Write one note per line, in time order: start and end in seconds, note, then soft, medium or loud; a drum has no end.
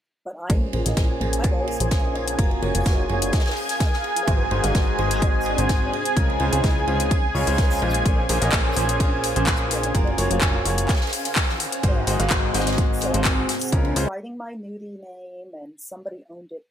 0.50 0.71 A#1 medium
0.50 0.65 A#2 medium
0.50 0.65 A#3 medium
0.50 3.05 C#4 medium
0.50 0.65 C#4 medium
0.50 14.09 G#4 medium
0.50 0.65 G#4 medium
0.50 0.65 C5 medium
0.50 14.09 G#5 medium
0.50 kick loud
0.50 closed hi-hat medium
0.50 ride medium
0.73 0.83 A#1 medium
0.73 0.84 A#2 medium
0.73 0.84 A#3 medium
0.73 0.84 C#4 medium
0.73 0.84 G#4 medium
0.73 0.84 C5 medium
0.73 ride medium
0.86 0.95 A#1 medium
0.86 0.95 A#2 medium
0.86 0.95 A#3 medium
0.86 0.95 C#4 medium
0.86 0.95 G#4 medium
0.86 0.95 D#5 loud
0.86 snare soft
0.86 closed hi-hat medium
0.97 1.18 A#1 medium
0.97 1.18 A#2 medium
0.97 1.18 A#3 medium
0.97 1.18 G#4 medium
0.97 1.18 C5 medium
0.97 3.05 G#5 medium
0.97 kick loud
0.97 snare loud
0.97 closed hi-hat medium
0.97 ride medium
1.21 1.78 A#1 medium
1.21 1.77 A#2 medium
1.21 1.77 A#3 medium
1.21 1.77 C#4 medium
1.21 1.77 G#4 medium
1.21 1.77 C5 loud
1.21 ride medium
1.33 3.05 C5 medium
1.33 closed hi-hat medium
1.44 kick loud
1.44 closed hi-hat medium
1.44 ride medium
1.67 ride medium
1.80 2.36 A#1 medium
1.80 2.36 A#2 medium
1.80 2.36 A#3 medium
1.80 2.36 C#4 medium
1.80 2.36 G#4 medium
1.80 2.36 C5 medium
1.80 closed hi-hat medium
1.91 kick loud
1.91 snare loud
1.91 closed hi-hat medium
1.91 ride medium
2.15 ride medium
2.28 closed hi-hat medium
2.39 2.60 F#1 medium
2.39 2.59 A#3 medium
2.39 2.59 F4 medium
2.39 2.59 F#4 medium
2.39 2.59 A#4 medium
2.39 4.04 F5 medium
2.39 kick loud
2.39 closed hi-hat soft
2.39 ride medium
2.51 ride soft
2.62 2.72 F#1 medium
2.62 2.72 A#3 medium
2.62 2.72 F4 medium
2.62 2.72 F#4 medium
2.62 2.72 C#5 medium
2.62 ride medium
2.75 2.84 F#1 medium
2.75 2.84 A#3 medium
2.75 2.84 F4 medium
2.75 2.84 F#4 medium
2.75 closed hi-hat medium
2.86 3.07 F#1 medium
2.86 3.02 A#3 medium
2.86 3.02 F4 medium
2.86 3.02 F#4 medium
2.86 4.80 A#4 medium
2.86 3.02 C#5 medium
2.86 5.93 F#5 medium
2.86 kick loud
2.86 snare loud
2.86 closed hi-hat medium
2.86 ride medium
3.09 3.32 F#1 medium
3.09 3.34 A#3 medium
3.09 3.34 F4 medium
3.09 3.34 F#4 medium
3.09 3.34 C#5 medium
3.09 ride medium
3.22 closed hi-hat medium
3.33 kick loud
3.33 snare medium
3.33 closed hi-hat medium
3.33 ride medium
3.40 snare medium
3.40 ride medium
3.46 snare medium
3.46 ride medium
3.50 snare medium
3.50 ride medium
3.56 open hi-hat medium
3.69 snare soft
3.69 closed hi-hat medium
3.80 kick loud
3.80 snare loud
3.80 closed hi-hat medium
3.80 ride medium
3.93 snare soft
4.04 5.93 C4 medium
4.04 ride medium
4.15 6.79 G#4 medium
4.15 closed hi-hat medium
4.28 4.49 G#1 medium
4.28 4.43 G#2 medium
4.28 4.43 G#3 medium
4.28 4.43 D#4 medium
4.28 4.43 F#4 medium
4.28 4.43 C5 medium
4.28 kick loud
4.28 closed hi-hat soft
4.28 ride medium
4.51 4.61 G#1 medium
4.51 4.62 G#2 medium
4.51 4.62 G#3 medium
4.51 4.62 D#4 medium
4.51 4.62 F#4 medium
4.51 4.62 C5 medium
4.51 ride medium
4.63 4.73 G#1 medium
4.63 4.73 G#2 medium
4.63 4.73 G#3 medium
4.63 4.73 D#4 medium
4.63 4.73 F#4 medium
4.63 4.73 F5 loud
4.63 snare soft
4.63 closed hi-hat medium
4.75 4.96 G#1 medium
4.75 4.96 G#2 medium
4.75 4.96 G#3 medium
4.75 4.96 D#4 medium
4.75 4.96 F#4 medium
4.75 4.96 C5 medium
4.75 kick loud
4.75 snare loud
4.75 closed hi-hat soft
4.75 ride medium
4.98 5.56 G#1 medium
4.98 5.55 G#2 medium
4.98 5.55 G#3 medium
4.98 5.55 D#4 medium
4.98 5.55 F#4 medium
4.98 5.55 C5 loud
4.98 ride medium
5.11 closed hi-hat medium
5.22 kick loud
5.22 closed hi-hat soft
5.22 ride medium
5.46 ride medium
5.58 5.89 G#1 medium
5.58 5.92 G#2 medium
5.58 5.92 G#3 medium
5.58 5.92 D#4 medium
5.58 5.92 F#4 medium
5.58 5.92 C5 medium
5.58 closed hi-hat medium
5.69 kick loud
5.69 snare loud
5.69 closed hi-hat soft
5.69 ride medium
5.93 10.61 C#4 medium
5.93 ride medium
6.05 closed hi-hat medium
6.17 6.38 C#2 loud
6.17 6.37 C#3 medium
6.17 6.37 G#3 medium
6.17 6.37 C#4 medium
6.17 6.37 F4 medium
6.17 6.37 A#4 medium
6.17 kick loud
6.17 closed hi-hat soft
6.17 ride medium
6.28 10.61 C5 medium
6.28 ride soft
6.40 6.50 C#2 medium
6.40 6.50 C#3 medium
6.40 6.50 G#3 medium
6.40 6.50 C#4 medium
6.40 6.50 F4 medium
6.40 6.50 C5 medium
6.40 ride medium
6.53 6.62 C#2 medium
6.53 6.62 C#3 medium
6.53 6.62 G#3 medium
6.53 6.62 C#4 medium
6.53 6.62 F4 medium
6.53 6.62 C5 medium
6.53 closed hi-hat medium
6.64 6.85 C#2 medium
6.64 6.80 C#3 medium
6.64 6.80 G#3 medium
6.64 6.80 C#4 medium
6.64 6.80 F4 medium
6.64 6.80 C5 medium
6.64 kick loud
6.64 snare loud
6.64 closed hi-hat soft
6.64 ride medium
6.87 7.32 C#2 medium
6.87 7.12 C#3 medium
6.87 7.12 G#3 medium
6.87 7.12 C#4 medium
6.87 7.12 F4 medium
6.87 7.12 C5 medium
6.87 8.81 F5 medium
6.87 ride medium
7.00 closed hi-hat medium
7.11 kick loud
7.11 closed hi-hat soft
7.11 ride medium
7.35 7.45 C#2 medium
7.35 7.44 C#3 medium
7.35 7.44 G#3 medium
7.35 7.44 C#4 medium
7.35 7.44 F4 medium
7.35 7.44 C#5 loud
7.35 open hi-hat medium
7.47 7.80 C#2 medium
7.47 7.79 C#3 medium
7.47 7.79 G#3 medium
7.47 7.79 C#4 medium
7.47 7.79 F4 medium
7.47 7.79 C5 loud
7.47 snare soft
7.47 closed hi-hat medium
7.58 kick loud
7.58 snare loud
7.58 closed hi-hat soft
7.58 ride medium
7.71 snare soft
7.82 8.03 A#1 medium
7.82 8.02 A#2 medium
7.82 8.02 G#3 medium
7.82 8.02 C#4 medium
7.82 8.02 F4 medium
7.82 8.02 C5 medium
7.82 ride medium
7.94 closed hi-hat medium
8.06 8.27 A#1 medium
8.06 8.21 A#2 medium
8.06 8.21 A#3 medium
8.06 8.21 C#4 medium
8.06 8.21 G#4 medium
8.06 8.21 C5 medium
8.06 kick loud
8.06 closed hi-hat soft
8.06 ride medium
8.29 8.39 A#1 medium
8.29 8.40 A#2 medium
8.29 8.40 A#3 medium
8.29 8.40 C#4 medium
8.29 8.40 G#4 medium
8.29 8.40 C5 medium
8.29 open hi-hat loud
8.29 ride medium
8.42 8.51 A#1 loud
8.42 8.51 A#2 medium
8.42 8.51 A#3 medium
8.42 8.51 C#4 medium
8.42 8.51 G#4 medium
8.42 8.51 D#5 loud
8.42 snare soft
8.42 closed hi-hat medium
8.52 8.74 A#1 medium
8.52 8.74 A#2 medium
8.52 8.74 A#3 medium
8.52 8.74 C#4 medium
8.52 8.74 G#4 medium
8.52 8.74 C5 medium
8.52 kick loud
8.52 snare loud
8.52 clap loud
8.52 closed hi-hat soft
8.52 ride medium
8.76 9.34 A#1 medium
8.76 9.33 A#2 medium
8.76 9.33 A#3 medium
8.76 9.33 C#4 medium
8.76 9.33 G#4 medium
8.76 9.33 C5 loud
8.76 open hi-hat loud
8.76 ride medium
8.89 10.61 G#5 medium
8.89 closed hi-hat medium
9.00 kick loud
9.00 closed hi-hat soft
9.00 ride medium
9.24 open hi-hat loud
9.24 ride medium
9.36 9.92 A#1 medium
9.36 9.92 A#2 medium
9.36 9.92 A#3 medium
9.36 9.92 C#4 medium
9.36 9.92 G#4 medium
9.36 9.92 C5 medium
9.36 closed hi-hat medium
9.47 kick loud
9.47 snare loud
9.47 clap loud
9.47 closed hi-hat soft
9.47 ride medium
9.71 open hi-hat loud
9.71 ride medium
9.83 closed hi-hat medium
9.95 10.16 F#1 loud
9.95 10.15 A#3 medium
9.95 10.15 F4 medium
9.95 10.15 F#4 medium
9.95 10.15 A#4 medium
9.95 11.60 F5 medium
9.95 kick loud
9.95 closed hi-hat soft
9.95 ride medium
10.07 ride soft
10.18 10.28 F#1 medium
10.18 10.28 A#3 medium
10.18 10.28 F4 medium
10.18 10.28 F#4 medium
10.18 10.28 C#5 loud
10.18 open hi-hat loud
10.18 ride medium
10.31 10.40 F#1 loud
10.31 10.40 A#3 medium
10.31 10.40 F4 medium
10.31 10.40 F#4 medium
10.31 10.40 C#5 medium
10.31 closed hi-hat medium
10.41 10.63 F#1 medium
10.41 10.58 A#3 medium
10.41 10.58 F4 medium
10.41 10.58 F#4 medium
10.41 10.58 C#5 loud
10.41 kick loud
10.41 snare loud
10.41 clap loud
10.41 closed hi-hat soft
10.41 ride medium
10.65 10.88 F#1 medium
10.65 10.90 A#3 medium
10.65 10.90 F4 medium
10.65 10.90 F#4 medium
10.65 12.36 A#4 medium
10.65 10.90 C#5 medium
10.65 13.49 F#5 medium
10.65 open hi-hat loud
10.65 ride medium
10.78 closed hi-hat medium
10.89 kick loud
10.89 snare medium
10.89 clap medium
10.89 closed hi-hat soft
10.89 ride medium
10.95 snare medium
10.95 ride medium
11.01 snare medium
11.01 ride medium
11.07 snare medium
11.07 ride medium
11.13 open hi-hat medium
11.13 open hi-hat loud
11.25 snare soft
11.25 closed hi-hat medium
11.36 kick loud
11.36 snare loud
11.36 clap loud
11.36 closed hi-hat medium
11.36 ride medium
11.49 snare medium
11.60 13.49 C4 medium
11.60 open hi-hat loud
11.60 ride medium
11.72 closed hi-hat medium
11.83 12.05 G#1 loud
11.83 11.99 G#2 medium
11.83 11.99 G#3 medium
11.83 11.99 D#4 medium
11.83 11.99 F#4 medium
11.83 11.99 C5 medium
11.83 kick loud
11.83 closed hi-hat medium
11.83 ride medium
12.07 12.17 G#1 medium
12.07 12.18 G#2 medium
12.07 12.18 G#3 medium
12.07 12.18 D#4 medium
12.07 12.18 F#4 medium
12.07 12.18 C5 medium
12.07 open hi-hat loud
12.07 ride medium
12.12 14.09 G#4 medium
12.19 12.29 G#1 loud
12.19 12.29 G#2 medium
12.19 12.29 G#3 medium
12.19 12.29 D#4 medium
12.19 12.29 F#4 medium
12.19 12.29 F5 loud
12.19 snare soft
12.19 closed hi-hat medium
12.30 12.52 G#1 loud
12.30 12.52 G#2 medium
12.30 12.52 G#3 medium
12.30 12.52 D#4 medium
12.30 12.52 F#4 medium
12.30 12.52 C5 medium
12.30 kick loud
12.30 snare loud
12.30 clap loud
12.30 closed hi-hat medium
12.30 ride medium
12.53 13.12 G#1 medium
12.53 13.11 G#2 medium
12.53 13.11 G#3 medium
12.53 13.11 D#4 medium
12.53 13.11 F#4 medium
12.53 13.11 C5 loud
12.53 snare medium
12.53 open hi-hat loud
12.53 ride medium
12.60 snare medium
12.60 ride medium
12.67 snare medium
12.67 closed hi-hat medium
12.67 ride medium
12.72 snare medium
12.72 ride medium
12.78 kick loud
12.78 closed hi-hat medium
12.78 ride medium
13.01 open hi-hat medium
13.01 ride medium
13.14 13.45 G#1 medium
13.14 13.48 G#2 medium
13.14 13.48 G#3 medium
13.14 13.48 D#4 medium
13.14 13.48 F#4 medium
13.14 13.48 C5 medium
13.14 closed hi-hat medium
13.25 kick loud
13.25 snare loud
13.25 clap loud
13.25 closed hi-hat medium
13.25 ride medium
13.49 14.09 C#4 medium
13.49 snare loud
13.49 open hi-hat loud
13.49 ride medium
13.61 closed hi-hat medium
13.72 13.94 C#2 loud
13.72 13.93 C#3 medium
13.72 13.93 G#3 medium
13.72 13.93 C#4 medium
13.72 13.93 F4 medium
13.72 13.93 A#4 medium
13.72 kick loud
13.72 closed hi-hat medium
13.72 ride medium
13.85 ride soft
13.96 14.06 C#2 medium
13.96 14.06 C#3 medium
13.96 14.06 G#3 medium
13.96 14.06 C#4 medium
13.96 14.06 F4 medium
13.96 14.06 C5 loud
13.96 open hi-hat loud
13.96 ride medium